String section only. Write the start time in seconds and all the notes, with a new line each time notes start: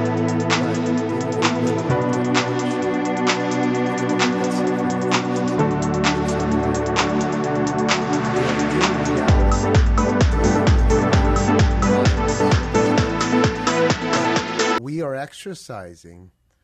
Already playing: A2 E3 B3
1.90 B2 F#3 D4
5.59 D2 A2
7.44 B2
9.28 B2 G3 A3
11.13 B3
12.98 A2 E3